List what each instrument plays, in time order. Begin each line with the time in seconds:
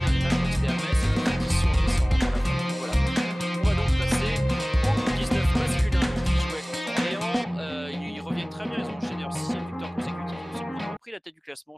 Already playing: upright bass F1, string section F3 D#4 G4 C5
0.07 overdriven electric guitar C4, kick, closed hi-hat
0.21 closed hi-hat
0.31 overdriven electric guitar F3, snare, clap, closed hi-hat
0.44 overdriven electric guitar G#3, closed hi-hat
0.55 upright bass C2, closed hi-hat
0.68 overdriven electric guitar F3, snare, closed hi-hat
0.78 overdriven electric guitar D#3, closed hi-hat
0.92 kick, closed hi-hat
1.02 upright bass G#1, snare, closed hi-hat
1.16 snare, closed hi-hat
1.26 upright bass F1, overdriven electric guitar G#3, snare, clap, closed hi-hat
1.40 snare, closed hi-hat
1.50 upright bass F1, overdriven electric guitar F3, closed hi-hat
1.64 overdriven electric guitar F3, kick, closed hi-hat
1.73 overdriven electric guitar D#3, kick, closed hi-hat
1.87 overdriven electric guitar F3, snare, closed hi-hat
1.97 kick, closed hi-hat
2.11 overdriven electric guitar C4, kick, closed hi-hat
2.21 snare, clap, closed hi-hat
2.35 snare, closed hi-hat
2.45 upright bass C2, overdriven electric guitar F3, closed hi-hat
2.59 overdriven electric guitar F3, closed hi-hat
2.69 closed hi-hat, open hi-hat
2.83 closed hi-hat
2.93 upright bass C2, overdriven electric guitar A#3, closed hi-hat
3.06 overdriven electric guitar C4, closed hi-hat
3.17 overdriven electric guitar G#3, snare, clap, closed hi-hat
3.31 closed hi-hat
3.40 overdriven electric guitar F3, closed hi-hat
3.54 closed hi-hat
3.63 upright bass F1, overdriven electric guitar F3, kick, closed hi-hat
3.78 overdriven electric guitar F3, closed hi-hat
3.88 overdriven electric guitar C4, kick, closed hi-hat
4.02 closed hi-hat
4.12 overdriven electric guitar F3, snare, clap, closed hi-hat
4.25 overdriven electric guitar G#3, closed hi-hat
4.36 upright bass C2, closed hi-hat
4.49 overdriven electric guitar F3, snare, closed hi-hat
4.60 overdriven electric guitar D#3, closed hi-hat
4.74 kick, closed hi-hat
4.83 upright bass G#1, snare, closed hi-hat
4.97 muted upright bass stroke, snare, closed hi-hat
5.07 upright bass F1, overdriven electric guitar G#3, snare, clap, closed hi-hat
5.21 snare, closed hi-hat
5.31 upright bass F1, overdriven electric guitar F3, snare, closed hi-hat
5.45 overdriven electric guitar F3, kick, closed hi-hat
5.55 overdriven electric guitar D#3, snare, closed hi-hat
5.69 overdriven electric guitar F3, snare, closed hi-hat
5.79 kick, closed hi-hat
5.92 overdriven electric guitar C4, kick, closed hi-hat
6.02 snare, clap, closed hi-hat
6.16 snare, closed hi-hat
6.26 upright bass C2, overdriven electric guitar F3, closed hi-hat
6.40 overdriven electric guitar F3, closed hi-hat
6.50 closed hi-hat, open hi-hat
6.63 closed hi-hat
6.74 overdriven electric guitar D#4, closed hi-hat
6.87 overdriven electric guitar A#3, closed hi-hat
6.97 overdriven electric guitar F3, snare, clap, closed hi-hat
7.11 snare, closed hi-hat
7.21 overdriven electric guitar F3, closed hi-hat
7.34 overdriven electric guitar A#3, snare, closed hi-hat
7.45 string section F2 D#3 G4 G#4, overdriven electric guitar F3, closed hi-hat
7.59 overdriven electric guitar F3
7.69 overdriven electric guitar C4, closed hi-hat
7.92 overdriven electric guitar F3, closed hi-hat
8.06 overdriven electric guitar G#3, closed hi-hat
8.16 closed hi-hat
8.30 overdriven electric guitar F3, snare
8.40 overdriven electric guitar D#3, closed hi-hat
8.65 snare, closed hi-hat
8.77 snare
8.88 overdriven electric guitar G#3, closed hi-hat
9.03 snare
9.12 overdriven electric guitar F3, closed hi-hat
9.25 overdriven electric guitar F3
9.35 overdriven electric guitar D#3, closed hi-hat
9.49 overdriven electric guitar F3, snare
9.59 closed hi-hat
9.73 overdriven electric guitar C4
9.84 closed hi-hat
9.98 snare
10.07 overdriven electric guitar F3, closed hi-hat
10.20 overdriven electric guitar F3
10.32 open hi-hat
10.55 overdriven electric guitar A#3, closed hi-hat
10.68 overdriven electric guitar C4
10.78 overdriven electric guitar G#3, closed hi-hat